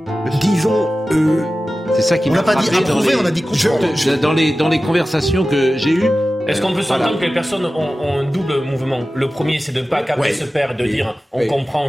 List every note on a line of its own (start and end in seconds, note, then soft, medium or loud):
0.06 2.41 A2 medium
0.06 0.66 A3 medium
0.06 2.42 C#4 medium
0.06 0.47 F4 medium
0.47 0.66 A4 medium
0.66 1.84 A3 medium
0.66 1.06 C5 medium
1.07 1.26 A#4 medium
1.25 2.41 F3 medium
1.25 1.66 A4 medium
1.67 1.86 A#4 medium
1.85 2.42 A3 medium
1.85 2.25 C5 medium
2.27 2.45 C#5 loud
2.43 4.22 D3 medium
2.43 3.03 F#3 soft
2.43 3.02 B3 soft
2.43 3.05 B4 medium
3.03 4.79 F#3 medium
3.03 4.02 B3 soft
3.43 3.62 B4 soft
3.62 4.79 A2 medium
3.62 4.22 B4 medium
4.04 4.80 B3 soft
4.23 4.62 C#3 medium
4.23 4.63 G#4 medium
4.62 4.81 D3 medium
4.62 4.82 F4 medium
4.82 5.98 D#3 medium
4.82 5.41 A#3 medium
4.82 5.99 C#4 medium
4.82 5.21 F#4 medium
5.22 5.41 G4 medium
5.41 5.80 F3 medium
5.41 5.82 G#4 medium
5.81 6.01 F#3 medium
5.81 6.01 A#4 medium
6.00 6.60 G#2 medium
6.00 7.00 C5 medium
6.40 7.00 F#4 soft
6.60 6.99 A2 medium
7.00 7.19 C3 medium
7.00 7.12 D#4 medium
7.19 7.78 C#3 medium
7.19 9.52 E3 soft
7.19 9.52 B3 soft
7.19 8.39 E4 medium
7.79 8.37 C#3 medium
7.79 8.39 F#4 medium
8.38 8.96 C#3 medium
8.38 9.39 G#4 medium
8.80 8.99 E4 medium
8.97 9.37 C#3 medium
8.97 9.52 E4 medium
9.37 9.52 B2 medium
9.37 9.52 F#4 medium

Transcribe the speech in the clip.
Disons. Euh, c'est ça qui On n'a pas dit approuver, on a dit comprendre. Dans, les, dans les conversations que j'ai eues. Est-ce qu'on peut s'entendre que les personnes ont, un double mouvement? Le premier, c'est de ne pas accabler ce père, de dire on comprend.